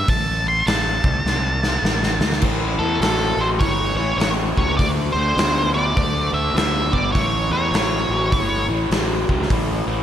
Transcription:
0.08 fingered electric bass A1, lead electric guitar A5, kick, open hi-hat
0.48 lead electric guitar C6
0.66 fingered electric bass A1, lead electric guitar A5, snare, open hi-hat
1.04 fingered electric bass C2, kick
1.24 fingered electric bass C2, snare
1.63 snare
1.82 fingered electric bass A1, snare
2.03 snare
2.19 fingered electric bass D2, snare
2.32 snare
2.42 fingered electric bass A1, overdriven electric guitar A2 E3, kick, crash
2.79 fingered electric bass E2, overdriven electric guitar A2 E3, lead electric guitar A4
2.99 fingered electric bass A1, overdriven electric guitar A2 F#3, lead electric guitar A4, snare, open hi-hat
3.37 fingered electric bass A1, overdriven electric guitar A2 F#3, lead electric guitar C5
3.60 fingered electric bass G1, overdriven electric guitar A2 E3, lead electric guitar C#5, kick, open hi-hat
3.95 fingered electric bass A1, overdriven electric guitar A2 E3, lead electric guitar C#5
4.16 fingered electric bass A1, overdriven electric guitar A2 F#3, lead electric guitar C#5, open hi-hat
4.21 snare
4.56 fingered electric bass C#2, overdriven electric guitar A2 F#3, lead electric guitar C#5, kick
4.77 fingered electric bass D2, overdriven electric guitar D3 A3, lead electric guitar D5, kick, open hi-hat
5.13 fingered electric bass D2, overdriven electric guitar D3, lead electric guitar C5
5.17 overdriven electric guitar A3
5.36 fingered electric bass D2, overdriven electric guitar D3 B3, snare, open hi-hat
5.74 overdriven electric guitar D3 B3, lead electric guitar D5
5.96 fingered electric bass D2, overdriven electric guitar D3 A3, kick, open hi-hat
6.33 fingered electric bass D2, overdriven electric guitar D3 A3, lead electric guitar E5
6.54 fingered electric bass D2, overdriven electric guitar D3 B3, lead electric guitar E5, open hi-hat
6.58 snare
6.92 fingered electric bass G1, overdriven electric guitar D3 B3, lead electric guitar D5, kick
7.12 fingered electric bass A1, overdriven electric guitar A2 E3, lead electric guitar C#5, kick, open hi-hat
7.50 fingered electric bass E2, overdriven electric guitar A2 E3, lead electric guitar C#5
7.71 fingered electric bass A1, overdriven electric guitar A2 F#3, open hi-hat
7.75 snare
8.09 fingered electric bass A1, overdriven electric guitar A2 F#3
8.32 fingered electric bass G1, overdriven electric guitar A2 E3, kick, open hi-hat
8.68 fingered electric bass A1, overdriven electric guitar A2 E3
8.90 fingered electric bass A1, overdriven electric guitar A2 F#3, snare, open hi-hat
9.29 fingered electric bass C#2, overdriven electric guitar A2 F#3, kick
9.42 snare
9.50 fingered electric bass A1, overdriven electric guitar A2 E3, kick, open hi-hat
9.86 fingered electric bass A1, overdriven electric guitar A2 E3

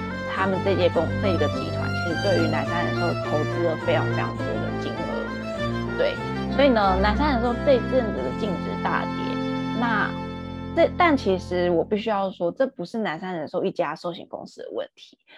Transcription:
Already playing: double bass section F#1, harpsichord F#2 A3 D4, cello section F#2, oboe A4, violin section A5
0.09 viola section D4, violin section C5 C6, oboe C5
0.34 harpsichord A#3 D4 G4, viola section D4, violin section A#4
0.38 double bass section G1, harpsichord G2, cello section G2, oboe A#4, violin section A#5
0.52 violin section A4 A5, oboe A4
0.66 viola section D4, violin section G4 G5, oboe G4
0.81 violin section A4 A5, oboe A4
0.91 double bass section G1, harpsichord A#3 C4 G4, violin section A#4
0.95 cello section G2, harpsichord G2, viola section C4, oboe A#4, violin section A#5
1.09 violin section C5 C6, oboe C5
1.24 viola section C4, oboe E5, violin section E5 E6
1.38 oboe D5, violin section D5 D6
1.52 double bass section G1, cello section G2, harpsichord G2, viola section C4, violin section E5 E6, oboe E5
1.81 viola section C4, violin section F5 F6, oboe F5
2.06 harpsichord A3 C4 F4, viola section C4, violin section G5
2.10 double bass section A1, cello section A2, harpsichord A2, oboe G5, violin section G6
2.38 viola section C4, violin section F5 F6, oboe F5
2.53 oboe E5, violin section E5 E6
2.65 double bass section A#1, harpsichord A#2 D4 F4, cello section A#2, viola section F4, oboe D5, violin section D5 D6
2.95 viola section F4, violin section F5 F6, oboe F5
3.10 violin section E5 E6, oboe E5
3.24 double bass section A#1, cello section A#2, harpsichord A#2, viola section F4, violin section D5 D6, oboe D5
3.53 viola section F4, violin section C5 C6, oboe C5
3.79 double bass section A#1, cello section A#2, harpsichord A#2 C4 E4, viola section E4, violin section A#4 A#5, oboe A#4
4.10 viola section E4, violin section C5 C6, oboe C5
4.35 harpsichord A3 C4 F4
4.39 double bass section A1, harpsichord A2, cello section A2, viola section C4, oboe E4, violin section E4 E5
4.54 violin section F4 F5, oboe F4
4.68 viola section C4, violin section G4 G5, oboe G4
4.97 double bass section A1, cello section A2, harpsichord A2, viola section C4, violin section A4 A5, oboe A4
5.12 violin section A#4 A#5, oboe A#4
5.27 viola section C4, violin section C5 C6, oboe C5
5.42 violin section E5 E6, oboe E5
5.55 double bass section A#1, cello section A#2, harpsichord A#2 D4 F4, viola section G3, violin section D5 D6, oboe D5
5.72 violin section C5 C6, oboe C5
5.87 viola section G3, violin section A#4 A#5, oboe A#4
6.14 harpsichord A3 C4 F4
6.18 double bass section C2, harpsichord C3, cello section C3, viola section A3, violin section A4 A5, oboe A4
6.34 violin section G4 G5, oboe G4
6.49 viola section A3, violin section F4 F5, oboe F4
6.81 double bass section C2, harpsichord C3, cello section C3, viola section A3, violin section A4 A5, oboe A4
6.97 violin section G4 G5, oboe G4
7.13 viola section A3, violin section F4 F5, oboe F4
7.44 harpsichord A#3 C4 G4, violin section E4
7.48 double bass section C2, cello section C3, harpsichord C3, viola section A#3, oboe E4, violin section E5
7.82 viola section A#3
8.16 double bass section F1, cello section F2, harpsichord F3, viola section C4, violin section A4 A5, oboe A4
8.24 harpsichord A3
8.31 harpsichord C4
8.38 harpsichord F4
8.45 harpsichord C5

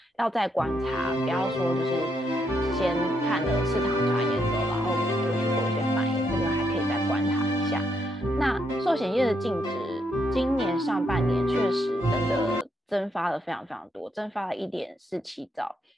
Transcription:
0.60 double bass section C2, cello section C3, clarinet G4
0.84 viola section C4, violin section C5 E5
0.97 clarinet F4
1.07 cello section C3, clarinet G4
1.31 viola section C4, clarinet A4, violin section C5 E5
1.54 cello section C3, clarinet G4
1.78 viola section C4, violin section C5 E5
2.01 cello section C3, clarinet F4
2.24 viola section C4, clarinet E4, violin section C5 E5
2.48 double bass section C2, cello section C3, viola section D4, clarinet G4, violin section A4 D5
2.71 viola section D4, clarinet F4, violin section A4 D5
2.95 cello section C3, clarinet E4
3.20 clarinet D4, viola section D4, violin section A4 D5
3.44 double bass section B1, cello section B2, viola section D4, clarinet G4, violin section B4 D5
3.68 viola section D4, violin section B4 D5
3.92 cello section B2
4.15 viola section D4, violin section B4 D5
4.38 double bass section A1, cello section A2, viola section C4, clarinet F4, violin section C5 F5
4.74 clarinet E4
4.84 viola section C4, clarinet F4, violin section C5 F5
5.09 clarinet G4
5.32 viola section C4, clarinet F4, violin section C5 F5
5.79 clarinet C4, viola section C4, violin section C5 F5
6.27 double bass section G1, cello section G2, viola section C4, clarinet E4, violin section D5 G5
6.76 viola section C4, clarinet D4, violin section D5 G5
7.24 viola section B3, violin section D5 G5
8.21 double bass section C2, cello section C3, clarinet G4
8.59 clarinet F4
8.69 viola section C4, clarinet G4, violin section C5 E5
8.93 clarinet A4
9.17 cello section G2, clarinet G4
9.65 viola section C4, clarinet F4, violin section C5 E5
9.87 clarinet E4
10.11 double bass section C2, cello section C3, clarinet G4
10.35 clarinet F4
10.58 viola section D4, clarinet E4, violin section A4 D5
10.83 clarinet D4
11.06 double bass section B1, cello section B2, clarinet G4
11.54 viola section D4, violin section B4 D5
12.01 double bass section A1, cello section A2, viola section C4, clarinet F4, violin section C5 F5
12.37 clarinet E4
12.47 viola section C4, clarinet F4, violin section C5 F5

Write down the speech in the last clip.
要再观察，不要说就是先看了市场的传言之后，然后我们就去做一些反应，这个还可以再观察一下。那寿险业的净值，今年上半年确实真的蒸发了非常非常多，蒸发了一点四七兆，